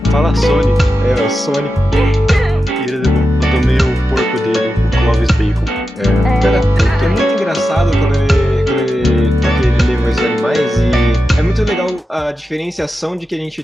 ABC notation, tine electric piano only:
X:1
M:4/4
L:1/8
Q:"Swing 16ths" 1/4=80
K:D
V:1 name="Tine electric piano"
[G,A,CEA]8 | [F,A,B,DA]8 | [G,A,B,CEA]8 | [F,A,B,DA]8 |]